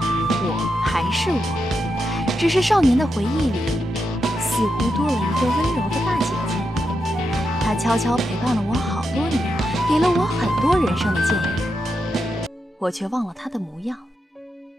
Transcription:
Already playing: fingered electric bass A1, string section A3 C4 E4 A4
0.01 distorted electric guitar A2 E3 A3, flute D6, closed hi-hat
0.29 fingered electric bass A1, muted distorted electric guitar stroke, snare, closed hi-hat
0.43 distorted electric guitar A2 E3 A3
0.49 flute B5
0.57 flute C6, closed hi-hat
0.85 fingered electric bass E2, muted distorted electric guitar stroke, kick, closed hi-hat
0.99 flute B5, muted distorted electric guitar stroke
1.13 flute A5, closed hi-hat
1.27 distorted electric guitar A2 E3 A3, flute G5
1.43 closed hi-hat
1.55 distorted electric guitar A2 E3 A3
1.71 fingered electric bass A1, kick, closed hi-hat
1.84 muted distorted electric guitar stroke
1.97 distorted electric guitar A2 E3 A3, closed hi-hat
2.26 fingered electric bass A1, muted distorted electric guitar stroke, snare, closed hi-hat
2.40 distorted electric guitar A2 E3 A3
2.56 closed hi-hat
2.83 fingered electric bass E2, muted distorted electric guitar stroke, kick, snare, closed hi-hat
2.97 muted distorted electric guitar stroke
3.12 closed hi-hat
3.24 distorted electric guitar A2 E3 A3
3.39 kick, closed hi-hat
3.54 distorted electric guitar A2 E3 A3
3.67 fingered electric bass A1, string section G4, kick, closed hi-hat
3.81 muted distorted electric guitar stroke
3.94 distorted electric guitar A2 E3 A3, closed hi-hat
4.23 fingered electric bass A1, flute B5, muted distorted electric guitar stroke, snare, closed hi-hat
4.36 distorted electric guitar A2 E3 A3, flute A5
4.51 flute B5, snare, closed hi-hat
4.65 flute C6
4.79 fingered electric bass E2, muted distorted electric guitar stroke, kick, closed hi-hat
4.91 flute B5, muted distorted electric guitar stroke
5.05 flute A5, closed hi-hat
5.19 distorted electric guitar A2 E3 A3, flute B5
5.33 flute C6, snare, closed hi-hat
5.46 distorted electric guitar E3 A3, flute B5
5.50 distorted electric guitar A2
5.60 flute C6, kick
5.64 fingered electric bass A1, closed hi-hat
5.75 flute A5, muted distorted electric guitar stroke
5.90 distorted electric guitar A2 E3 A3, flute A5, closed hi-hat
6.03 flute B5
6.19 fingered electric bass A1, muted distorted electric guitar stroke, snare, closed hi-hat
6.31 distorted electric guitar A2 E3 A3, flute C6
6.46 flute A5, snare, closed hi-hat
6.59 flute G5
6.73 fingered electric bass E2, flute A5, muted distorted electric guitar stroke, kick, closed hi-hat
6.87 flute B5, muted distorted electric guitar stroke
7.01 flute A5, closed hi-hat
7.15 distorted electric guitar A3, flute F#5
7.19 distorted electric guitar A2 E3
7.28 flute G5
7.33 kick, snare, closed hi-hat
7.44 distorted electric guitar A2 E3 A3, flute A5
7.61 fingered electric bass A1, kick, closed hi-hat
7.74 muted distorted electric guitar stroke
7.87 distorted electric guitar A2 E3 A3, closed hi-hat
8.16 fingered electric bass A1, muted distorted electric guitar stroke, snare, closed hi-hat
8.30 distorted electric guitar A2 E3 A3
8.46 snare, closed hi-hat
8.73 fingered electric bass E2, flute G5, muted distorted electric guitar stroke, kick, snare, closed hi-hat
8.87 muted distorted electric guitar stroke
9.03 flute E5, closed hi-hat
9.15 distorted electric guitar A2 E3 A3, flute F#5
9.31 flute G5, snare, closed hi-hat
9.44 distorted electric guitar A2 E3 A3
9.59 fingered electric bass A1, flute A5, kick, snare
9.73 flute B5, muted distorted electric guitar stroke, snare
9.87 distorted electric guitar A2 E3 A3
10.02 flute C6, snare
10.15 fingered electric bass A1, flute C6, muted distorted electric guitar stroke, high tom
10.30 distorted electric guitar A2 E3 A3, flute B5
10.43 flute C6, mid tom
10.58 mid tom
10.72 fingered electric bass E2, flute D6, muted distorted electric guitar stroke, kick
10.87 flute E6, muted distorted electric guitar stroke, mid tom
11.01 flute F#6, mid tom
11.14 distorted electric guitar A2 E3 A3, flute G6
11.30 floor tom
11.43 distorted electric guitar A2 E3 A3, floor tom
11.57 fingered electric bass A1, distorted electric guitar A2, string section A3 C4 E4 A4, flute C5, kick, closed hi-hat
11.72 flute D5
11.85 distorted electric guitar C4, closed hi-hat
12.13 fingered electric bass A1, distorted electric guitar E3, flute E5, snare, closed hi-hat
12.42 distorted electric guitar E4, snare, closed hi-hat

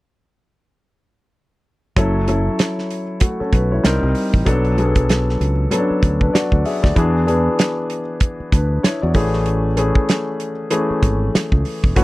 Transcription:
1.96 fingered electric bass F#1, grand piano F#3 C#4 E4 A4, kick, closed hi-hat
2.28 grand piano F#3 C#4 E4 A4, closed hi-hat
2.59 snare, closed hi-hat
2.78 snare
2.90 closed hi-hat
3.20 grand piano A3 F#4, kick, closed hi-hat
3.40 grand piano C#4 A4, muted fingered electric bass stroke
3.53 fingered electric bass B1, grand piano B4, kick, closed hi-hat
3.72 grand piano E4 C#5
3.84 fingered electric bass C2, grand piano G3 C4 D#4 A#4, snare, closed hi-hat
4.03 fingered electric bass C2
4.15 open hi-hat
4.34 fingered electric bass A1, kick
4.45 fingered electric bass B1, grand piano F#3 B3 D4 A4, kick, closed hi-hat
4.65 closed hi-hat
4.77 grand piano F#3 B3 D4 G#4, closed hi-hat
4.85 grand piano A4
4.95 kick, closed hi-hat
5.09 snare, closed hi-hat
5.29 snare
5.41 fingered electric bass C#2, closed hi-hat
5.71 grand piano F#3 B3 C#4 A4, closed hi-hat
5.78 grand piano D4
5.91 muted fingered electric bass stroke
6.03 fingered electric bass D2, kick, closed hi-hat
6.21 grand piano D4 B4, kick
6.34 grand piano F#4 D5, muted fingered electric bass stroke, snare, closed hi-hat
6.52 fingered electric bass D2, kick
6.65 grand piano G#4 E5, open hi-hat
6.83 fingered electric bass D2, grand piano F#4 D5, kick, snare
6.96 fingered electric bass E2, grand piano E3 B3 D4 G#4, kick, closed hi-hat
7.26 grand piano E3 B3 D4 G#4, closed hi-hat
7.59 snare, closed hi-hat
7.90 closed hi-hat
8.20 kick, closed hi-hat
8.40 muted fingered electric bass stroke
8.52 fingered electric bass D2, grand piano D4 B4, kick, closed hi-hat
8.83 grand piano E4 C#5, muted fingered electric bass stroke, snare, closed hi-hat
9.02 fingered electric bass E2, grand piano F#4 D5
9.14 fingered electric bass A1, grand piano E3 A3 C#4 G#4, kick, open hi-hat
9.33 snare
9.46 closed hi-hat
9.77 grand piano E3 A3 C#4 G#4, closed hi-hat
9.95 kick
10.09 snare, closed hi-hat
10.40 closed hi-hat
10.70 grand piano E3 A3 C#4 G#4, closed hi-hat
10.90 muted fingered electric bass stroke
11.03 fingered electric bass G#1, kick, closed hi-hat
11.35 muted fingered electric bass stroke, snare, closed hi-hat
11.52 fingered electric bass C#2, kick
11.65 open hi-hat
11.84 fingered electric bass E1, kick
11.96 fingered electric bass F#1, grand piano E3 A3 C#4 F#4, kick, closed hi-hat

